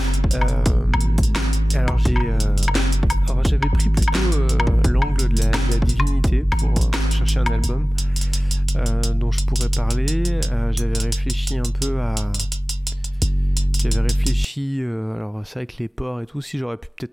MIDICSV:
0, 0, Header, 1, 3, 480
1, 0, Start_track
1, 0, Tempo, 348837
1, 907, Time_signature, 4, 2, 24, 8
1, 19878, End_track
2, 0, Start_track
2, 0, Title_t, "808-style bass"
2, 0, Program_c, 0, 38
2, 0, Note_on_c, 0, 30, 104
2, 1271, Note_off_c, 0, 30, 0
2, 1290, Note_on_c, 0, 32, 87
2, 2815, Note_off_c, 0, 32, 0
2, 2826, Note_on_c, 0, 30, 96
2, 5111, Note_off_c, 0, 30, 0
2, 5128, Note_on_c, 0, 32, 88
2, 6654, Note_off_c, 0, 32, 0
2, 6665, Note_on_c, 0, 30, 99
2, 8951, Note_off_c, 0, 30, 0
2, 8971, Note_on_c, 0, 32, 88
2, 10495, Note_off_c, 0, 32, 0
2, 10506, Note_on_c, 0, 30, 85
2, 18167, Note_off_c, 0, 30, 0
2, 18187, Note_on_c, 0, 30, 89
2, 19878, Note_off_c, 0, 30, 0
2, 19878, End_track
3, 0, Start_track
3, 0, Title_t, "Drums"
3, 187, Note_on_c, 9, 42, 65
3, 325, Note_off_c, 9, 42, 0
3, 328, Note_on_c, 9, 36, 62
3, 425, Note_on_c, 9, 42, 80
3, 466, Note_off_c, 9, 36, 0
3, 563, Note_off_c, 9, 42, 0
3, 569, Note_on_c, 9, 77, 49
3, 664, Note_on_c, 9, 42, 36
3, 707, Note_off_c, 9, 77, 0
3, 802, Note_off_c, 9, 42, 0
3, 904, Note_on_c, 9, 42, 72
3, 905, Note_on_c, 9, 36, 118
3, 1042, Note_off_c, 9, 42, 0
3, 1043, Note_off_c, 9, 36, 0
3, 1287, Note_on_c, 9, 77, 72
3, 1383, Note_on_c, 9, 42, 72
3, 1425, Note_off_c, 9, 77, 0
3, 1521, Note_off_c, 9, 42, 0
3, 1623, Note_on_c, 9, 42, 49
3, 1625, Note_on_c, 9, 36, 62
3, 1696, Note_off_c, 9, 42, 0
3, 1696, Note_on_c, 9, 42, 64
3, 1763, Note_off_c, 9, 36, 0
3, 1834, Note_off_c, 9, 42, 0
3, 1865, Note_on_c, 9, 38, 116
3, 1865, Note_on_c, 9, 42, 77
3, 1865, Note_on_c, 9, 77, 48
3, 2003, Note_off_c, 9, 38, 0
3, 2003, Note_off_c, 9, 42, 0
3, 2003, Note_off_c, 9, 77, 0
3, 2105, Note_on_c, 9, 42, 60
3, 2243, Note_off_c, 9, 42, 0
3, 2345, Note_on_c, 9, 42, 76
3, 2482, Note_off_c, 9, 42, 0
3, 2585, Note_on_c, 9, 36, 107
3, 2585, Note_on_c, 9, 42, 34
3, 2585, Note_on_c, 9, 77, 70
3, 2723, Note_off_c, 9, 36, 0
3, 2723, Note_off_c, 9, 42, 0
3, 2723, Note_off_c, 9, 77, 0
3, 2826, Note_on_c, 9, 36, 113
3, 2826, Note_on_c, 9, 42, 74
3, 2963, Note_off_c, 9, 36, 0
3, 2963, Note_off_c, 9, 42, 0
3, 2970, Note_on_c, 9, 77, 44
3, 2983, Note_off_c, 9, 77, 0
3, 2983, Note_on_c, 9, 77, 38
3, 3031, Note_off_c, 9, 77, 0
3, 3031, Note_on_c, 9, 77, 31
3, 3168, Note_off_c, 9, 77, 0
3, 3305, Note_on_c, 9, 42, 73
3, 3443, Note_off_c, 9, 42, 0
3, 3544, Note_on_c, 9, 42, 47
3, 3615, Note_off_c, 9, 42, 0
3, 3615, Note_on_c, 9, 42, 64
3, 3687, Note_on_c, 9, 77, 75
3, 3753, Note_off_c, 9, 42, 0
3, 3785, Note_on_c, 9, 38, 114
3, 3785, Note_on_c, 9, 42, 76
3, 3824, Note_off_c, 9, 77, 0
3, 3923, Note_off_c, 9, 38, 0
3, 3923, Note_off_c, 9, 42, 0
3, 4024, Note_on_c, 9, 42, 58
3, 4162, Note_off_c, 9, 42, 0
3, 4168, Note_on_c, 9, 36, 60
3, 4266, Note_on_c, 9, 42, 75
3, 4266, Note_on_c, 9, 77, 48
3, 4306, Note_off_c, 9, 36, 0
3, 4404, Note_off_c, 9, 42, 0
3, 4404, Note_off_c, 9, 77, 0
3, 4508, Note_on_c, 9, 42, 34
3, 4646, Note_off_c, 9, 42, 0
3, 4746, Note_on_c, 9, 36, 107
3, 4748, Note_on_c, 9, 42, 71
3, 4883, Note_off_c, 9, 36, 0
3, 4885, Note_off_c, 9, 42, 0
3, 4988, Note_on_c, 9, 77, 79
3, 5125, Note_off_c, 9, 77, 0
3, 5228, Note_on_c, 9, 42, 74
3, 5365, Note_off_c, 9, 42, 0
3, 5465, Note_on_c, 9, 42, 50
3, 5466, Note_on_c, 9, 36, 56
3, 5536, Note_off_c, 9, 42, 0
3, 5536, Note_on_c, 9, 42, 63
3, 5603, Note_off_c, 9, 36, 0
3, 5609, Note_on_c, 9, 77, 51
3, 5674, Note_off_c, 9, 42, 0
3, 5707, Note_on_c, 9, 38, 112
3, 5707, Note_on_c, 9, 42, 74
3, 5746, Note_off_c, 9, 77, 0
3, 5844, Note_off_c, 9, 38, 0
3, 5844, Note_off_c, 9, 42, 0
3, 5945, Note_on_c, 9, 42, 58
3, 6083, Note_off_c, 9, 42, 0
3, 6183, Note_on_c, 9, 42, 76
3, 6321, Note_off_c, 9, 42, 0
3, 6325, Note_on_c, 9, 77, 73
3, 6425, Note_on_c, 9, 36, 95
3, 6463, Note_off_c, 9, 77, 0
3, 6563, Note_off_c, 9, 36, 0
3, 6665, Note_on_c, 9, 36, 109
3, 6665, Note_on_c, 9, 42, 73
3, 6802, Note_off_c, 9, 36, 0
3, 6803, Note_off_c, 9, 42, 0
3, 6905, Note_on_c, 9, 77, 54
3, 7043, Note_off_c, 9, 77, 0
3, 7143, Note_on_c, 9, 42, 72
3, 7281, Note_off_c, 9, 42, 0
3, 7384, Note_on_c, 9, 42, 49
3, 7454, Note_off_c, 9, 42, 0
3, 7454, Note_on_c, 9, 42, 63
3, 7592, Note_off_c, 9, 42, 0
3, 7623, Note_on_c, 9, 38, 109
3, 7623, Note_on_c, 9, 42, 75
3, 7623, Note_on_c, 9, 77, 79
3, 7761, Note_off_c, 9, 38, 0
3, 7761, Note_off_c, 9, 42, 0
3, 7761, Note_off_c, 9, 77, 0
3, 7865, Note_on_c, 9, 42, 60
3, 8002, Note_off_c, 9, 42, 0
3, 8009, Note_on_c, 9, 36, 56
3, 8107, Note_on_c, 9, 42, 77
3, 8147, Note_off_c, 9, 36, 0
3, 8245, Note_off_c, 9, 42, 0
3, 8251, Note_on_c, 9, 77, 54
3, 8350, Note_on_c, 9, 42, 36
3, 8389, Note_off_c, 9, 77, 0
3, 8487, Note_off_c, 9, 42, 0
3, 8587, Note_on_c, 9, 36, 113
3, 8587, Note_on_c, 9, 42, 76
3, 8724, Note_off_c, 9, 42, 0
3, 8725, Note_off_c, 9, 36, 0
3, 8970, Note_on_c, 9, 77, 86
3, 9065, Note_on_c, 9, 42, 76
3, 9107, Note_off_c, 9, 77, 0
3, 9203, Note_off_c, 9, 42, 0
3, 9304, Note_on_c, 9, 42, 49
3, 9307, Note_on_c, 9, 36, 57
3, 9374, Note_off_c, 9, 42, 0
3, 9374, Note_on_c, 9, 42, 65
3, 9445, Note_off_c, 9, 36, 0
3, 9511, Note_off_c, 9, 42, 0
3, 9544, Note_on_c, 9, 38, 113
3, 9544, Note_on_c, 9, 42, 78
3, 9544, Note_on_c, 9, 77, 53
3, 9682, Note_off_c, 9, 38, 0
3, 9682, Note_off_c, 9, 42, 0
3, 9682, Note_off_c, 9, 77, 0
3, 9785, Note_on_c, 9, 42, 63
3, 9922, Note_off_c, 9, 42, 0
3, 10024, Note_on_c, 9, 42, 81
3, 10162, Note_off_c, 9, 42, 0
3, 10268, Note_on_c, 9, 42, 36
3, 10268, Note_on_c, 9, 77, 83
3, 10405, Note_off_c, 9, 42, 0
3, 10405, Note_off_c, 9, 77, 0
3, 10508, Note_on_c, 9, 42, 73
3, 10645, Note_off_c, 9, 42, 0
3, 10986, Note_on_c, 9, 42, 72
3, 11123, Note_off_c, 9, 42, 0
3, 11231, Note_on_c, 9, 42, 47
3, 11301, Note_off_c, 9, 42, 0
3, 11301, Note_on_c, 9, 42, 64
3, 11439, Note_off_c, 9, 42, 0
3, 11468, Note_on_c, 9, 42, 73
3, 11606, Note_off_c, 9, 42, 0
3, 11710, Note_on_c, 9, 42, 58
3, 11848, Note_off_c, 9, 42, 0
3, 11950, Note_on_c, 9, 42, 73
3, 12088, Note_off_c, 9, 42, 0
3, 12192, Note_on_c, 9, 42, 34
3, 12329, Note_off_c, 9, 42, 0
3, 12431, Note_on_c, 9, 42, 70
3, 12569, Note_off_c, 9, 42, 0
3, 12909, Note_on_c, 9, 42, 71
3, 13047, Note_off_c, 9, 42, 0
3, 13150, Note_on_c, 9, 42, 49
3, 13220, Note_off_c, 9, 42, 0
3, 13220, Note_on_c, 9, 42, 65
3, 13358, Note_off_c, 9, 42, 0
3, 13391, Note_on_c, 9, 42, 74
3, 13528, Note_off_c, 9, 42, 0
3, 13629, Note_on_c, 9, 42, 61
3, 13766, Note_off_c, 9, 42, 0
3, 13868, Note_on_c, 9, 42, 74
3, 14005, Note_off_c, 9, 42, 0
3, 14106, Note_on_c, 9, 42, 34
3, 14243, Note_off_c, 9, 42, 0
3, 14345, Note_on_c, 9, 42, 70
3, 14483, Note_off_c, 9, 42, 0
3, 14824, Note_on_c, 9, 42, 70
3, 14962, Note_off_c, 9, 42, 0
3, 15067, Note_on_c, 9, 42, 49
3, 15137, Note_off_c, 9, 42, 0
3, 15137, Note_on_c, 9, 42, 61
3, 15274, Note_off_c, 9, 42, 0
3, 15305, Note_on_c, 9, 42, 72
3, 15442, Note_off_c, 9, 42, 0
3, 15546, Note_on_c, 9, 42, 59
3, 15684, Note_off_c, 9, 42, 0
3, 15785, Note_on_c, 9, 42, 71
3, 15923, Note_off_c, 9, 42, 0
3, 16024, Note_on_c, 9, 42, 35
3, 16162, Note_off_c, 9, 42, 0
3, 16263, Note_on_c, 9, 42, 68
3, 16401, Note_off_c, 9, 42, 0
3, 16744, Note_on_c, 9, 42, 67
3, 16882, Note_off_c, 9, 42, 0
3, 16985, Note_on_c, 9, 42, 46
3, 17056, Note_off_c, 9, 42, 0
3, 17056, Note_on_c, 9, 42, 61
3, 17194, Note_off_c, 9, 42, 0
3, 17226, Note_on_c, 9, 42, 69
3, 17363, Note_off_c, 9, 42, 0
3, 17465, Note_on_c, 9, 42, 57
3, 17603, Note_off_c, 9, 42, 0
3, 17706, Note_on_c, 9, 42, 71
3, 17843, Note_off_c, 9, 42, 0
3, 17947, Note_on_c, 9, 42, 31
3, 18084, Note_off_c, 9, 42, 0
3, 18188, Note_on_c, 9, 42, 66
3, 18325, Note_off_c, 9, 42, 0
3, 18668, Note_on_c, 9, 42, 67
3, 18806, Note_off_c, 9, 42, 0
3, 18909, Note_on_c, 9, 42, 43
3, 18981, Note_off_c, 9, 42, 0
3, 18981, Note_on_c, 9, 42, 55
3, 19118, Note_off_c, 9, 42, 0
3, 19146, Note_on_c, 9, 42, 65
3, 19284, Note_off_c, 9, 42, 0
3, 19391, Note_on_c, 9, 42, 54
3, 19528, Note_off_c, 9, 42, 0
3, 19628, Note_on_c, 9, 42, 66
3, 19766, Note_off_c, 9, 42, 0
3, 19878, End_track
0, 0, End_of_file